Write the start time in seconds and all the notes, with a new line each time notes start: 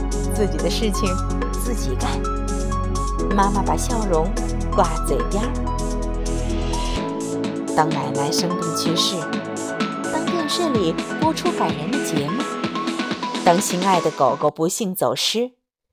Already playing: F#1 F#3 G#3 C#4 F#4 G#4 C#5 F#5 G#5
0.00 closed hi-hat
0.11 F#3 G#3 C#4 G#4, open hi-hat, cabasa
0.23 G#3 C#4 F#4 C#5 G#5, closed hi-hat, cabasa
0.35 closed hi-hat, cabasa
0.47 closed hi-hat
0.58 F#3 G#3 C#4 F#4 G#4 C#5 G#5, cross-stick, open hi-hat, cabasa
0.71 closed hi-hat, cabasa
0.83 closed hi-hat, cabasa
0.94 G#3 C#4 F#4 C#5 F#5 C#6, closed hi-hat
1.06 E6, open hi-hat, cabasa
1.18 E6, closed hi-hat, cabasa
1.29 F#3 G#3 C#4 F#4 G#4 C#5 F#5 G#5, closed hi-hat, cabasa
1.42 C#6, cross-stick, closed hi-hat
1.54 open hi-hat, cabasa
1.65 G#3 C#4 F#4 C#5 G#5, closed hi-hat, cabasa
1.77 closed hi-hat, cabasa
1.89 closed hi-hat
2.00 F#3 G#3 C#4 G#4, open hi-hat, cabasa
2.13 G#3 C#4 F#4 C#5 G#5, closed hi-hat, cabasa
2.24 E6, closed hi-hat, cabasa
2.36 closed hi-hat
2.47 F#3 G#3 C#4 F#4 C#5 G#5, open hi-hat, cabasa
2.60 open hi-hat, cabasa
2.72 C#6, closed hi-hat, cabasa
2.83 G#3 C#4 F#4 C#5 F#5, closed hi-hat
2.95 C#6, open hi-hat, cabasa
3.07 closed hi-hat, cabasa
3.18 E1 E3 G#3 B3 E4 G#4 B4 E5, closed hi-hat, cabasa
3.31 cross-stick, closed hi-hat
3.43 open hi-hat, cabasa
3.54 G#3 B3 E4 B4 F#5, closed hi-hat, cabasa
3.66 closed hi-hat, cabasa
3.78 closed hi-hat
3.89 E3 G#3 B3 G#4, open hi-hat, cabasa
4.01 G#3 B3 E4 B4 F#5, closed hi-hat, cabasa
4.13 closed hi-hat, cabasa
4.25 closed hi-hat
4.36 E3 G#3 B3 E4 G#4 B4 F#5, cross-stick, open hi-hat, cabasa
4.49 closed hi-hat, cabasa
4.61 closed hi-hat, cabasa
4.72 G#3 B3 E4 B4 G#5 C#6, closed hi-hat
4.84 E6, open hi-hat, cabasa
4.96 E6, closed hi-hat, cabasa
5.07 E3 G#3 B3 E4 G#4 B4 D#5 E5, closed hi-hat, cabasa
5.20 C#6, cross-stick, closed hi-hat
5.31 open hi-hat, cabasa
5.43 G#3 B3 E4 B4 F#5, cross-stick, closed hi-hat, cabasa
5.55 closed hi-hat, cabasa
5.67 B5, closed hi-hat
5.78 E3 G#3 B3 G#4, open hi-hat, cabasa
5.90 G#3 B3 E4 B4 F#5, closed hi-hat, cabasa
6.02 closed hi-hat, reverse cymbal, cabasa
6.14 closed hi-hat
6.26 G#3 B3 E4 B4 F#5, open hi-hat, cabasa
6.38 open hi-hat, cabasa
6.49 E3 G#3 B3 G#4, closed hi-hat, cabasa
6.61 E3 G#3 B3 E4 G#4 B4 G#5, closed hi-hat
6.73 B5, open hi-hat, cabasa
6.85 closed hi-hat, cabasa
6.96 A1 E3 A3 C#4 E4 A4 C#5 E5 E6, snare, closed hi-hat, riser
7.09 closed hi-hat
7.20 open hi-hat
7.32 A1 A3 C#4 E4 C#5 F#5 F#6, closed hi-hat
7.44 snare, closed hi-hat
7.56 closed hi-hat
7.67 E3 A3 C#4 A4, open hi-hat
7.79 A1 A3 C#4 E4 C#5 F#5 F#6, closed hi-hat
7.91 snare, closed hi-hat
8.03 closed hi-hat
8.14 A1 E3 A3 C#4 E4 A4 C#5 F#5 F#6, open hi-hat
8.27 closed hi-hat
8.38 snare, closed hi-hat
8.50 A1 A3 C#4 E4 C#5 A5 C#6 A6, closed hi-hat
8.62 E6, open hi-hat
8.74 E6, closed hi-hat
8.85 A1 E3 A3 C#4 E4 A4 C#5 E5 E6, snare, closed hi-hat
8.97 C#6, closed hi-hat
9.09 open hi-hat
9.21 A1 A3 C#4 E4 C#5 F#5 F#6, closed hi-hat
9.33 snare, closed hi-hat
9.45 closed hi-hat
9.56 E3 A3 C#4 A4, open hi-hat
9.68 A1 A3 C#4 E4 C#5 F#5 F#6, closed hi-hat
9.80 E6, snare, closed hi-hat
9.92 closed hi-hat
10.03 A1 E3 A3 C#4 E4 C#5 F#5 F#6, open hi-hat
10.16 open hi-hat
10.27 C#6, snare, closed hi-hat
10.39 A2 A3 C#4 E4 C#5 A5 A6, closed hi-hat
10.51 C#6, open hi-hat
10.63 closed hi-hat
10.73 E1 E3 G#3 B3 E4 G#4 B4 E5 E6, kick, snare, closed hi-hat
10.87 closed hi-hat
10.98 snare, open hi-hat
11.10 E1 G#3 B3 E4 B4 F#5 F#6, closed hi-hat
11.22 kick, snare, closed hi-hat
11.34 closed hi-hat
11.45 E3 G#3 B3 G#4, snare, open hi-hat
11.57 E1 G#3 B3 E4 B4 F#5 F#6, closed hi-hat
11.69 kick, snare, closed hi-hat
11.81 closed hi-hat
11.92 E1 E3 G#3 B3 E4 G#4 B4 F#5 F#6, snare, open hi-hat
12.05 closed hi-hat
12.16 kick, snare, closed hi-hat
12.28 E1 G#3 B3 E4 B4 G#5 C#6 G#6, closed hi-hat
12.40 E6, snare, open hi-hat
12.52 E6, closed hi-hat
12.62 E1 E3 G#3 B3 E4 G#4 B4 E5 F#5 E6, kick, snare, closed hi-hat
12.75 C#6, snare, closed hi-hat
12.87 snare, open hi-hat
12.99 E1 G#3 B3 E4 B4 F#5 F#6, snare, closed hi-hat
13.11 kick, snare, closed hi-hat
13.22 B5, snare, closed hi-hat
13.34 E3 G#3 B3 G#4, snare, open hi-hat
13.46 E1 G#3 B3 E4 B4 F#5 F#6, snare, closed hi-hat
13.58 kick, snare, closed hi-hat
13.70 snare, closed hi-hat
13.82 snare, open hi-hat
13.94 E1 G#3 B3 E4 B4 C#5 C#6, snare
14.29 high tom
14.41 mid tom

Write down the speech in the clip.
自己的事情自己干。妈妈把笑容挂嘴边儿。当奶奶生病去世，当电视里播出感人的节目，当心爱的狗狗不幸走失，